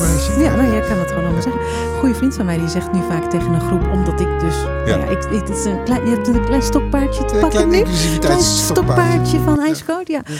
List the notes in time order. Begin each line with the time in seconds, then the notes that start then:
Already playing: C#4 F#4 A#4
0.04 C#2 C#3 C#5
0.27 G#3
0.47 B3
0.68 F4
0.88 C#2 B3
1.09 G#3
1.30 D#2 D#3 A#4
1.51 F#3
1.72 A#3
1.94 F4
2.14 A#3
2.35 F#3
2.55 D#3 F4
2.77 F#3
2.97 A#3
3.18 F4
3.39 B1 A#3
3.60 F#3
3.81 C#2 C#3 G#4
4.03 G#3
4.23 D#4
4.44 F4
4.65 D#4 C#5
4.86 G#3
5.07 C#3 C#5
5.28 G#3
5.48 D#4 A#4
5.70 F4
5.91 F#1 D#4 B4
6.12 G#3
6.33 G#1 G#3 A#4
6.54 D#4
6.75 G#4
6.96 C5
7.17 G#4
7.38 D#4
7.58 G#3 D#4
7.79 D#4
8.00 G#4
8.21 C5
8.41 G#1 G#4
8.62 D#4
8.82 B1 B2 F#4
9.04 B3
9.25 D#4
9.46 F#4